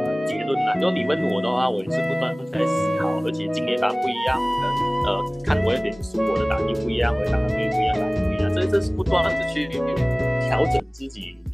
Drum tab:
HH |--------|--------|--------|xxxxxxxx|
SD |--------|--------|--------|-r--r---|
BD |--------|--------|--------|o---o--o|

HH |xxxxxxxx|xxxxxxxx|
SD |r--r--r-|-r--r---|
BD |o---o--o|o---o--o|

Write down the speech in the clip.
结论呐。如果你问我的话，我也是不断在思考，而且今年答案不一样，可能呃看过一点书，我的答案又不一样，我的答案不不一样，答案又不一样，这这是不断的去调整自己，